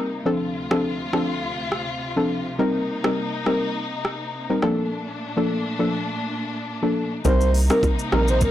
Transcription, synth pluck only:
0.25 0.67 F3 medium
0.25 0.67 C4 medium
0.25 0.67 D4 medium
0.25 0.67 A4 loud
0.71 0.92 F3 medium
0.71 0.92 C4 medium
0.71 0.92 D4 medium
0.71 0.92 A4 medium
1.13 1.36 F3 medium
1.13 1.36 C4 medium
1.13 1.36 D4 medium
1.13 1.36 A4 medium
2.16 2.38 F3 medium
2.16 2.38 C4 medium
2.16 2.38 D4 medium
2.16 2.38 A4 medium
2.59 3.00 G3 medium
2.59 3.00 C4 medium
2.59 3.00 D#4 medium
2.59 3.01 A#4 loud
3.04 3.25 G3 medium
3.04 3.25 C4 medium
3.04 3.25 D#4 medium
3.04 3.25 A#4 medium
3.46 3.69 G3 medium
3.46 3.69 C4 medium
3.46 3.69 D#4 medium
3.46 3.69 A#4 medium
4.50 4.71 G3 medium
4.50 4.71 C4 medium
4.50 4.71 D#4 medium
4.50 4.71 A#4 medium
4.63 4.90 F3 loud
4.63 4.90 A#3 medium
4.63 4.90 D4 medium
4.63 4.90 A4 loud
5.37 5.58 F3 medium
5.37 5.58 A#3 medium
5.37 5.58 D4 medium
5.37 5.58 A4 medium
5.79 6.02 F3 medium
5.79 6.02 A#3 medium
5.79 6.02 D4 medium
5.79 6.02 A4 medium
6.82 7.04 F3 medium
6.82 7.04 A#3 medium
6.82 7.04 D4 medium
6.82 7.04 A4 medium
7.25 7.66 G3 medium
7.25 7.66 C4 medium
7.25 7.66 D#4 medium
7.25 7.67 A#4 loud
7.70 7.91 G3 medium
7.70 7.91 C4 medium
7.70 7.91 D#4 medium
7.70 7.92 A#4 medium
8.12 8.35 G3 medium
8.12 8.35 C4 medium
8.12 8.35 D#4 medium
8.12 8.35 A#4 medium

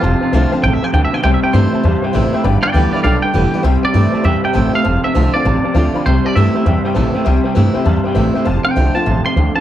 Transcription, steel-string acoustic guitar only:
0.04 0.62 F2 loud
0.33 0.52 F3 medium
0.33 0.52 A3 medium
0.33 0.52 C4 loud
0.33 0.51 F4 loud
0.52 0.64 C4 medium
0.52 0.63 F4 medium
0.64 0.93 A2 medium
0.94 1.23 B2 medium
1.23 1.82 C3 loud
1.53 1.72 E3 medium
1.53 1.72 G3 loud
1.53 1.72 C4 loud
1.53 1.71 E4 loud
1.72 1.84 C4 medium
1.72 1.83 E4 medium
1.83 2.42 G2 medium
2.13 2.32 E3 medium
2.13 2.32 G3 medium
2.13 2.33 C4 medium
2.13 2.32 E4 medium
2.33 2.44 C4 medium
2.33 2.43 E4 medium
2.44 3.02 G2 loud
2.74 2.93 D3 medium
2.74 2.93 G3 medium
2.74 2.93 B3 medium
2.74 2.92 G4 loud
2.93 3.05 B3 soft
2.93 3.04 G4 medium
3.04 3.32 D3 loud
3.34 3.53 D3 medium
3.34 3.53 G3 medium
3.34 3.53 B3 medium
3.34 3.53 G4 medium
3.54 3.65 B3 medium
3.54 3.64 G4 medium
3.64 4.23 C3 loud
3.94 4.13 E3 medium
3.94 4.13 G3 loud
3.94 4.13 C4 medium
3.94 4.12 E4 medium
4.13 4.24 C4 soft
4.13 4.24 E4 medium
4.24 4.83 G2 medium
4.53 4.73 E3 medium
4.53 4.73 G3 medium
4.53 4.73 C4 medium
4.53 4.72 E4 medium
4.73 4.85 C4 medium
4.73 4.84 E4 medium
4.85 5.43 F2 loud
5.15 5.33 F3 medium
5.15 5.34 A3 medium
5.15 5.34 C4 loud
5.15 5.33 F4 loud
5.34 5.46 C4 soft
5.34 5.45 F4 medium
5.45 6.03 C3 medium
5.75 5.94 F3 medium
5.75 5.94 A3 medium
5.75 5.94 C4 medium
5.75 5.93 F4 medium
5.94 6.06 C4 medium
5.94 6.05 F4 medium
6.06 6.64 C3 loud
6.36 6.54 E3 medium
6.36 6.55 G3 loud
6.36 6.55 C4 loud
6.36 6.54 E4 medium
6.55 6.66 C4 medium
6.55 6.65 E4 medium
6.66 7.24 G2 medium
6.95 7.14 E3 medium
6.95 7.14 G3 medium
6.95 7.14 C4 medium
6.95 7.13 E4 medium
7.14 7.26 C4 soft
7.14 7.25 E4 medium
7.26 7.84 C3 loud
7.55 7.74 E3 medium
7.55 7.75 G3 medium
7.55 7.74 C4 medium
7.55 7.73 E4 medium
7.74 7.86 C4 medium
7.74 7.85 E4 medium
7.86 8.44 G2 medium
8.15 8.34 E3 medium
8.15 8.35 G3 medium
8.15 8.35 C4 medium
8.15 8.34 E4 medium
8.35 8.47 C4 medium
8.35 8.46 E4 medium
8.45 9.04 F2 medium
8.76 8.95 F3 medium
8.76 8.95 A3 medium
8.76 8.95 C4 loud
8.76 8.94 F4 medium
8.95 9.07 C4 medium
8.95 9.06 F4 medium
9.06 9.36 E2 medium
9.37 9.60 F2 medium

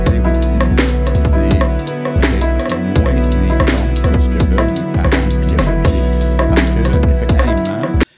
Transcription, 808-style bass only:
0.06 0.69 B1 loud
0.71 1.14 B1 medium
1.15 1.34 C#2 loud
1.33 1.78 B1 medium
2.15 2.58 B1 medium
2.96 3.59 B1 loud
3.60 4.03 B1 medium
4.04 4.24 C#2 loud
4.22 4.67 B1 medium
5.04 5.50 B1 medium
5.49 5.60 D2 medium
5.59 5.84 F#1 medium
5.85 6.48 B1 loud
6.49 6.92 B1 medium
6.93 7.13 C#2 loud
7.11 7.56 B1 medium
7.94 8.03 B1 medium

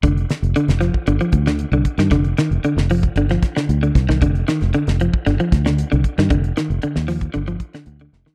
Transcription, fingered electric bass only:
0.03 0.24 F1 medium
0.42 0.53 F1 medium
0.68 0.89 F1 medium
1.07 1.18 G1 medium
1.32 1.64 D2 medium
1.72 1.82 C2 medium
1.98 2.09 G2 medium
2.11 2.32 F1 medium
2.51 2.61 F1 medium
2.63 muted fingered electric bass stroke soft
2.76 3.07 F1 medium
3.16 3.36 G1 medium
3.69 3.89 D2 medium
3.95 4.23 C2 medium
4.22 4.42 F1 loud
4.62 4.72 F1 medium
4.87 5.08 F1 medium
5.27 5.37 G1 medium
5.52 5.83 D2 medium
5.93 6.02 C2 medium
6.18 6.28 G2 medium
6.31 6.51 F1 medium
6.70 6.80 F1 medium
6.97 7.27 D#2 medium
7.35 7.56 G1 medium
7.87 8.07 D2 medium
8.13 8.24 F1 loud

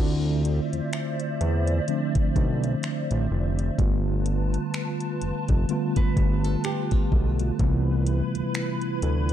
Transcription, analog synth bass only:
0.00 0.60 D2 loud
0.73 0.81 E2 soft
1.41 1.80 E2 loud
2.36 2.75 B1 medium
3.11 3.28 A1 medium
3.31 3.71 F1 loud
3.79 4.58 G1 loud
5.22 5.33 F1 soft
5.49 5.66 F1 medium
5.97 6.05 G1 soft
6.17 6.56 G1 medium
7.12 7.52 B1 medium
7.60 8.22 C2 loud
8.35 8.43 D2 soft
9.03 9.33 D2 medium

